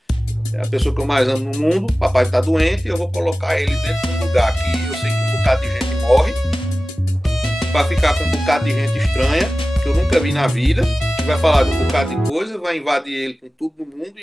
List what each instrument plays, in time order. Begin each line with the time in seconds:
0.09 tine electric piano A2, kick, closed hi-hat
0.27 closed hi-hat
0.45 closed hi-hat
0.64 closed hi-hat
0.82 kick, closed hi-hat
1.00 closed hi-hat
1.17 closed hi-hat
1.35 closed hi-hat
1.53 closed hi-hat
1.71 closed hi-hat
1.88 tine electric piano F#2, kick, closed hi-hat
2.06 closed hi-hat
2.24 closed hi-hat
2.42 closed hi-hat
2.60 kick, closed hi-hat
2.77 closed hi-hat
2.95 closed hi-hat
3.14 closed hi-hat
3.32 closed hi-hat
3.50 closed hi-hat
3.67 tine electric piano A2, violin D#5, kick, closed hi-hat
3.85 tine electric piano A2, violin E5, closed hi-hat
4.03 tine electric piano E2, snare, closed hi-hat
4.21 violin C#5, closed hi-hat
4.38 violin D#5, kick, closed hi-hat
4.56 violin E5, closed hi-hat
4.66 tine electric piano E2
4.74 violin F#5, snare, closed hi-hat
4.92 violin E5, snare, closed hi-hat
5.02 tine electric piano A2
5.10 closed hi-hat
5.28 closed hi-hat
5.38 tine electric piano G2
5.45 tine electric piano F#2, violin C#5, kick, closed hi-hat
5.64 tine electric piano F#2, closed hi-hat
5.81 tine electric piano C#2, violin C#5, snare, closed hi-hat
5.99 closed hi-hat
6.17 kick, closed hi-hat
6.35 closed hi-hat
6.45 tine electric piano E2
6.53 snare, closed hi-hat
6.62 tine electric piano F#2
6.71 closed hi-hat
6.89 closed hi-hat
6.98 tine electric piano F#2
7.07 closed hi-hat
7.25 tine electric piano A2, violin D#5, kick, closed hi-hat
7.43 tine electric piano A2, violin E5, snare, closed hi-hat
7.61 tine electric piano E2, snare, closed hi-hat
7.79 violin C#5, closed hi-hat
7.97 violin D#5, kick, closed hi-hat
8.16 violin E5, closed hi-hat
8.24 tine electric piano E2
8.33 violin G#5, snare, closed hi-hat
8.51 violin C#5, closed hi-hat
8.61 tine electric piano A2
8.69 closed hi-hat
8.87 closed hi-hat
8.97 tine electric piano G#2
9.05 tine electric piano F#2, violin E5, kick, closed hi-hat
9.22 tine electric piano F#2, kick, snare, closed hi-hat
9.40 tine electric piano C#2, violin C#5, snare, closed hi-hat
9.58 snare, closed hi-hat
9.76 kick, closed hi-hat
9.94 kick, closed hi-hat
10.03 tine electric piano E2
10.12 snare, closed hi-hat
10.21 tine electric piano F#2
10.30 tine electric piano C#3, closed hi-hat
10.48 tine electric piano B2, closed hi-hat
10.65 tine electric piano A2, kick, closed hi-hat
10.83 tine electric piano A2, violin D#5, kick, closed hi-hat
11.00 tine electric piano A2, violin E5, closed hi-hat
11.19 tine electric piano E2, snare, closed hi-hat
11.35 analog synth pad F#3 B3 E4 G#4, violin C#5, closed hi-hat
11.52 violin D#5, kick, closed hi-hat
11.71 violin E5, closed hi-hat
11.81 tine electric piano E2
11.90 snare, closed hi-hat
12.07 analog synth pad F#3 B3 E4 G#4, closed hi-hat
12.17 tine electric piano A2
12.25 closed hi-hat